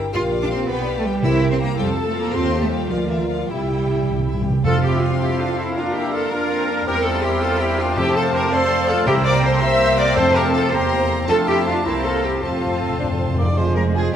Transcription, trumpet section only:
4.65 4.83 F4 medium
4.85 5.03 E4 medium
5.03 5.21 D4 medium
5.21 5.40 E4 medium
5.40 5.59 D4 medium
5.59 5.67 C4 medium
5.77 5.95 D4 medium
5.95 6.14 E4 medium
6.14 6.31 F4 medium
6.32 6.85 F4 medium
6.86 6.95 G4 medium
7.04 7.23 F4 medium
7.23 7.41 E4 medium
7.41 7.60 F4 loud
7.60 7.79 E4 medium
7.79 7.97 D4 medium
7.97 8.16 E4 medium
8.16 8.34 F4 medium
8.33 8.52 G4 medium
8.52 8.88 A4 loud
8.89 9.07 F4 loud
9.07 9.25 E4 loud
9.25 9.34 A#4 medium
9.44 9.62 A4 medium
9.62 9.98 C5 loud
9.99 10.17 A#4 loud
10.17 10.26 A4 loud
10.36 10.44 G4 loud
10.54 10.73 F4 loud
10.73 11.09 G4 medium
11.29 11.46 F4 medium
11.47 11.66 E4 medium
11.66 11.85 D4 medium
11.85 12.04 C4 medium
12.04 12.23 F4 medium
12.24 12.32 E4 medium
12.42 13.36 C4 medium

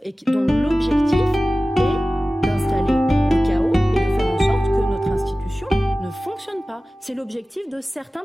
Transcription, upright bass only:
0.48 0.97 G1 medium
1.13 1.62 G1 medium
1.78 2.27 G1 medium
2.43 2.93 G1 medium
3.09 3.58 G1 medium
3.74 4.24 G1 medium
4.41 4.90 G1 medium
5.06 5.55 G1 medium
5.72 5.92 G1 medium

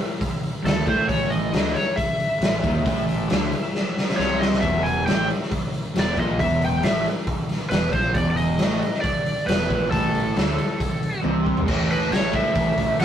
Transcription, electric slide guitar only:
0.66 0.86 A4 medium
0.89 1.08 C5 medium
1.09 1.29 C#5 medium
1.30 1.76 D#5 medium
1.75 1.95 C#5 medium
1.96 4.24 E5 medium
4.17 4.41 C#5 medium
4.39 4.60 D#5 medium
4.61 4.84 E5 medium
4.83 5.06 G#5 medium
5.07 5.27 G5 medium
6.01 6.20 D5 medium
6.20 6.40 D#5 medium
6.41 6.63 E5 medium
6.64 6.86 G5 medium
6.84 7.04 E5 medium
7.70 7.93 B4 medium
7.93 8.16 C5 medium
8.14 8.29 D5 loud
8.30 8.37 D5 medium
8.37 9.00 D#5 loud
9.01 9.48 D5 loud
9.46 9.91 B4 medium
9.91 11.20 A4 medium
11.92 12.12 B4 medium
12.13 12.34 C#5 medium
12.35 12.98 E5 medium
13.01 13.04 F#5 medium

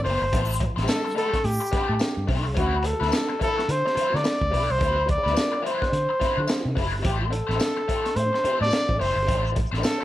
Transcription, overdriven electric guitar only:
0.04 0.21 A3 medium
0.04 0.21 E4 medium
0.04 0.21 G4 medium
0.04 0.20 C5 medium
0.21 muted overdriven electric guitar stroke soft
0.33 0.52 A3 medium
0.33 0.52 E4 medium
0.33 0.53 G4 medium
0.33 0.53 C5 medium
0.60 muted overdriven electric guitar stroke medium
0.76 0.87 A3 medium
0.76 0.87 E4 medium
0.76 0.88 G4 medium
0.76 0.88 C5 medium
0.88 muted overdriven electric guitar stroke soft
1.04 muted overdriven electric guitar stroke soft
1.15 1.37 A3 medium
1.15 1.32 E4 medium
1.15 1.31 G4 medium
1.15 1.31 C5 medium
1.32 muted overdriven electric guitar stroke medium
1.60 muted overdriven electric guitar stroke soft
1.72 1.94 A3 medium
1.72 1.88 E4 medium
1.72 1.87 G4 medium
1.72 1.87 C5 loud
1.88 muted overdriven electric guitar stroke medium
2.00 muted overdriven electric guitar stroke soft
2.27 2.44 A3 medium
2.27 2.44 E4 medium
2.27 2.43 G4 medium
2.27 2.43 C5 medium
2.44 muted overdriven electric guitar stroke soft
2.54 2.75 F#3 medium
2.54 2.75 C4 medium
2.54 2.76 E4 medium
2.54 2.76 B4 medium
2.83 muted overdriven electric guitar stroke soft
3.00 3.10 F#3 medium
3.00 3.11 C4 medium
3.00 3.11 E4 medium
3.00 3.12 B4 medium
3.11 muted overdriven electric guitar stroke soft
3.29 muted overdriven electric guitar stroke soft
3.39 3.60 F#3 medium
3.39 3.57 C4 medium
3.39 3.57 E4 medium
3.39 3.56 B4 loud
3.57 muted overdriven electric guitar stroke soft
3.86 muted overdriven electric guitar stroke medium
3.95 4.15 F#3 medium
3.95 4.13 C4 medium
3.95 4.12 E4 medium
3.95 4.12 B4 medium
4.13 muted overdriven electric guitar stroke soft
4.24 muted overdriven electric guitar stroke soft
4.52 4.68 F#3 medium
4.52 4.69 C4 medium
4.52 4.68 E4 medium
4.52 4.67 B4 medium
4.68 muted overdriven electric guitar stroke soft
4.78 4.99 F#3 medium
4.78 4.99 C4 medium
4.78 5.00 E4 medium
4.78 5.00 B4 medium
5.07 muted overdriven electric guitar stroke soft
5.24 5.34 F#3 soft
5.24 5.35 C4 medium
5.24 5.35 E4 medium
5.24 5.35 B4 medium
5.35 muted overdriven electric guitar stroke soft
5.52 muted overdriven electric guitar stroke medium
5.62 5.83 F#3 medium
5.62 5.81 C4 medium
5.62 5.80 E4 medium
5.62 5.79 B4 medium
5.81 muted overdriven electric guitar stroke soft
6.09 muted overdriven electric guitar stroke soft
6.20 6.40 F#3 medium
6.20 6.37 C4 medium
6.20 6.36 E4 medium
6.20 6.36 B4 medium
6.37 muted overdriven electric guitar stroke soft
6.47 muted overdriven electric guitar stroke medium
6.75 6.92 F#3 medium
6.75 6.92 C4 medium
6.75 6.91 E4 medium
6.75 6.91 B4 medium
6.92 muted overdriven electric guitar stroke soft
7.02 7.23 A3 medium
7.02 7.23 E4 medium
7.02 7.24 G4 medium
7.02 7.24 C5 medium
7.30 muted overdriven electric guitar stroke medium
7.47 7.58 A3 medium
7.47 7.59 E4 medium
7.47 7.59 G4 medium
7.47 7.59 C5 medium
7.59 muted overdriven electric guitar stroke soft
7.76 muted overdriven electric guitar stroke soft
7.88 8.08 A3 medium
7.88 8.05 E4 medium
7.88 8.05 G4 loud
7.88 8.04 C5 medium
8.05 muted overdriven electric guitar stroke soft
8.33 muted overdriven electric guitar stroke soft
8.44 8.63 A3 medium
8.44 8.60 E4 medium
8.44 8.60 G4 medium
8.44 8.59 C5 medium
8.60 muted overdriven electric guitar stroke soft
8.72 muted overdriven electric guitar stroke soft
8.99 9.16 A3 medium
8.99 9.16 E4 medium
8.99 9.16 G4 medium
8.99 9.15 C5 medium
9.16 muted overdriven electric guitar stroke soft
9.27 9.47 A3 medium
9.27 9.47 E4 medium
9.27 9.48 G4 medium
9.27 9.48 C5 medium
9.56 muted overdriven electric guitar stroke soft
9.71 9.82 A3 soft
9.71 9.83 E4 medium
9.71 9.84 G4 medium
9.71 9.83 C5 medium
9.84 muted overdriven electric guitar stroke soft
10.00 muted overdriven electric guitar stroke soft

